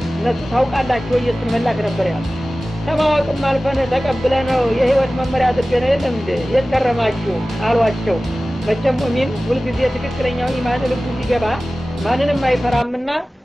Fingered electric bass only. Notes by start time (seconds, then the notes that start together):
0.02 E2
0.39 B1
0.76 A1
1.13 A1
1.51 A1
2.26 E2
2.63 A1
3.01 F#1
3.38 A1
3.75 E1
4.50 B1
5.25 E1
6.00 E2
6.37 B1
6.74 A1
7.13 A1
7.49 A1
8.25 E2
8.60 A1
8.98 F#1
9.37 A1
9.73 E1
10.50 B1
11.24 E1
11.99 E2
12.36 B1
12.73 C#2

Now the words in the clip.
እነሱ ታውቃላችሁ እየሱን መላክ ነበር ያሉ ከማወቅም አልፈን ተቀብለ ነው የህይወት መመሪያ አድርገን የለም እንደ የት ከረማችሁ? አሏቸው። መቸም ሙእሚን ሁልጊዜ ትክክለኛው ኢማን ልቡ ሲገባ ማንንም አይፈራምና